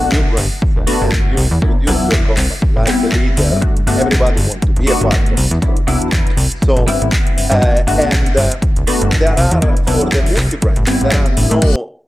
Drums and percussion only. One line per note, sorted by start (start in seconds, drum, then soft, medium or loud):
0.12 kick loud
0.12 clap loud
0.37 open hi-hat loud
0.62 kick loud
0.87 open hi-hat loud
1.12 kick loud
1.12 clap loud
1.37 open hi-hat loud
1.62 kick loud
1.87 open hi-hat loud
2.12 kick loud
2.12 clap loud
2.37 clap medium
2.37 open hi-hat loud
2.62 kick loud
2.87 clap medium
2.87 open hi-hat loud
3.12 kick loud
3.12 clap loud
3.37 open hi-hat loud
3.62 kick loud
3.62 closed hi-hat medium
3.77 closed hi-hat soft
3.87 open hi-hat loud
4.02 closed hi-hat soft
4.12 kick loud
4.12 clap loud
4.12 closed hi-hat medium
4.27 closed hi-hat soft
4.37 open hi-hat loud
4.52 closed hi-hat soft
4.62 kick loud
4.62 closed hi-hat medium
4.76 closed hi-hat soft
4.87 open hi-hat loud
5.01 closed hi-hat soft
5.12 kick loud
5.12 clap loud
5.12 closed hi-hat medium
5.26 closed hi-hat soft
5.37 open hi-hat loud
5.51 closed hi-hat soft
5.62 kick loud
5.62 closed hi-hat medium
5.77 closed hi-hat soft
5.88 open hi-hat medium
6.02 closed hi-hat soft
6.12 kick loud
6.12 clap loud
6.12 closed hi-hat medium
6.27 closed hi-hat soft
6.37 open hi-hat loud
6.52 closed hi-hat soft
6.62 kick loud
6.62 closed hi-hat medium
6.77 closed hi-hat soft
6.88 open hi-hat loud
7.02 closed hi-hat soft
7.12 kick loud
7.12 clap loud
7.12 closed hi-hat medium
7.27 closed hi-hat soft
7.38 open hi-hat loud
7.52 closed hi-hat soft
7.62 kick loud
7.62 closed hi-hat medium
7.77 closed hi-hat soft
7.88 open hi-hat medium
8.02 closed hi-hat soft
8.12 kick loud
8.12 clap loud
8.12 closed hi-hat medium
8.26 closed hi-hat soft
8.37 open hi-hat loud
8.52 closed hi-hat soft
8.62 kick loud
8.62 closed hi-hat medium
8.76 closed hi-hat soft
8.87 open hi-hat loud
9.02 closed hi-hat soft
9.12 kick loud
9.12 clap loud
9.12 closed hi-hat medium
9.27 closed hi-hat soft
9.37 open hi-hat loud
9.51 closed hi-hat soft
9.62 kick loud
9.62 closed hi-hat medium
9.77 closed hi-hat soft
9.87 open hi-hat loud
10.01 closed hi-hat soft
10.12 kick loud
10.12 clap loud
10.12 closed hi-hat medium
10.26 open hi-hat medium
10.37 clap medium
10.37 open hi-hat medium
10.51 closed hi-hat soft
10.62 kick loud
10.62 closed hi-hat medium
10.76 closed hi-hat soft
10.87 clap medium
10.87 open hi-hat loud
11.01 closed hi-hat soft
11.12 kick loud
11.12 clap loud
11.12 closed hi-hat medium
11.26 closed hi-hat soft
11.37 open hi-hat loud
11.51 closed hi-hat soft
11.62 kick loud
11.62 closed hi-hat medium
11.62 crash medium